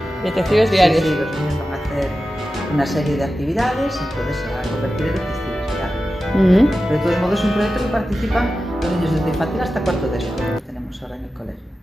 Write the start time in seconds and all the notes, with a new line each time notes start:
Already playing: E2 D4 G4 B4 E5
0.45 G2 B3 E4 F#4 G4 D5 F#5, kick, snare, hi-hat pedal, ride
0.80 E3 D4 F#4 G4, kick, ride
0.97 F#2 G3 D4 F#4 B4, kick, ride
1.33 G3 D4 F#4 A4, snare, ride
1.49 E2, hi-hat pedal
1.85 F#3 C4 G#4, kick, ride
1.89 D#4
2.02 G#2, kick, ride
2.36 muted upright bass stroke, snare
2.54 F#2 F3 A3 B3 F#4 G4 A#4 C5 G#5, kick, snare, hi-hat pedal, ride
2.89 F#3 A#3 C4 G#4, ride
3.06 D#2, kick, ride
3.57 G#1 C4 F#4 D5, kick, snare, hi-hat pedal, ride
3.62 A#4 D#5
3.95 C4 F#4 A#4 D#5
4.11 G1 A3 D4 E4 B4, kick, ride
4.47 E3 B3 D4 A4
4.64 A1 F#3 A#3 D#4 G#4, kick, snare, hi-hat pedal, ride
4.98 G3 A3 B3 D4 E4 A4 B4, ride
5.15 E1 B3 E4 A4 D5, kick, ride
5.68 F#1 E3 B3 D4 A4, kick, snare, hi-hat pedal, ride
6.20 G1 A3 D4 E4 A4 B4 G5, kick, ride
6.55 G3 B3 E4 A4
6.72 A1 D4 A4 B4 E5, kick, snare, hi-hat pedal, ride
7.07 D#4 B4 C5 A5, ride
7.24 B1 C4 F#4 A4 D#5
7.43 snare
7.59 snare
7.77 C2 A3 C4 D#4 B4, snare, hi-hat pedal
8.12 kick, crash
8.30 E2 F#3 G3 B3 D4 E4 G4 D5 F#5, kick
8.66 G3 B3 D4 E4
8.82 F#2, kick, snare, hi-hat pedal, ride
9.16 F#3 G3 B3 D4 E4 F#4 A4 B4, ride
9.33 D2 D3 F#3 B3 G4, kick, ride
9.69 D3 G3 B3 F#4
9.86 B1 G3 D4 E4 F#4 A4, kick, snare, hi-hat pedal, ride
10.21 G3 B3 C4 E4, snare, ride
10.38 A1 A3 C4 E4 G4 B4 C5 A5, kick, ride